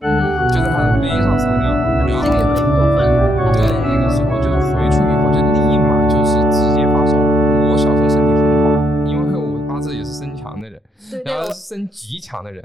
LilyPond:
<<
  \new Staff \with { instrumentName = "Pipe organ" } { \time 6/8 \key d \major \tempo 4. = 41 << { fis''4. e''4. | d''4. cis''8 e''8 cis''8 | <a d' a'>2.~ | <a d' a'>2. | } \\ { a'16 g'16 fis'16 e'16 d'16 cis'16 b8. d'16 e'16 fis'16 | d'8. e'16 fis'16 g'16 fis'16 e'16 cis'16 d'16 e'16 fis'16 | fis'2.~ | fis'2. | } >> }
  \new Staff \with { instrumentName = "Pipe organ" } { \clef bass \time 6/8 \key d \major <d, d>8 <b,, b,>8 <a,, a,>8 <g,, g,>8 <b,, b,>8 <cis, cis>8 | <a,, a,>8 <cis, cis>8 <b,, b,>8 <a,, a,>8 <b,, b,>8 <cis, cis>8 | <d, d>2.~ | <d, d>2. | }
>>